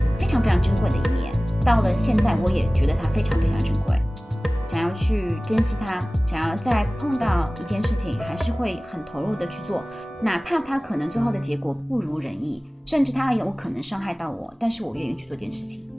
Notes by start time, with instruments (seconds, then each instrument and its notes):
Already playing: fingered electric bass A1, harmonium A2 A3 B3 F#4 B4
0.06 mid tom
0.11 harmonium C#5
0.20 fingered electric bass E1, shaker
0.35 shaker
0.48 kick, mid tom, shaker
0.52 mid tom
0.56 mid tom
0.59 mid tom
0.63 mid tom
0.66 mid tom
0.69 mid tom
0.73 fingered electric bass A1, mid tom, shaker
0.90 fingered electric bass E1, mid tom, shaker
1.05 kick, cross-stick, shaker
1.33 fingered electric bass A1, mid tom, shaker
1.48 shaker
1.62 kick, shaker
1.76 mid tom
1.90 shaker
2.04 shaker
2.09 shaker
2.14 shaker
2.18 kick, cross-stick, mid tom, shaker
2.46 fingered electric bass E1, shaker
2.61 mid tom, shaker
2.75 kick, shaker
3.03 fingered electric bass G1, mid tom, shaker
3.18 shaker
3.31 kick, cross-stick, shaker
3.46 mid tom
3.60 shaker
3.74 shaker
3.88 harmonium D3, kick, mid tom, shaker
4.17 shaker
4.31 mid tom, shaker
4.45 harmonium F#4, kick, cross-stick, shaker
4.54 harmonium D5
4.73 mid tom, shaker
5.01 kick, shaker
5.30 mid tom
5.44 shaker
5.58 kick, cross-stick, mid tom, shaker
5.87 shaker
6.01 mid tom, shaker
6.14 harmonium B2, kick, shaker
6.30 harmonium B3
6.43 mid tom, shaker
6.57 shaker
6.71 kick, cross-stick, shaker
6.85 mid tom
7.00 shaker
7.14 shaker
7.27 kick, mid tom, shaker
7.56 cross-stick, shaker
7.61 cross-stick
7.66 cross-stick
7.70 cross-stick, mid tom, shaker
7.75 cross-stick
7.80 cross-stick
7.84 kick, cross-stick, shaker
8.12 mid tom, shaker
8.27 shaker
8.41 harmonium B2, snare, floor tom
8.49 harmonium B3
8.58 harmonium F#4
8.67 harmonium D5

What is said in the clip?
非常非常珍贵的一面。到了现在，我也觉得它非常非常珍贵。想要去珍惜它，想要再碰到一件事情，还是会很投入的去做，哪怕它可能最后的结果不如人意，甚至它有可能伤害到我，但是我愿意去做这件事情。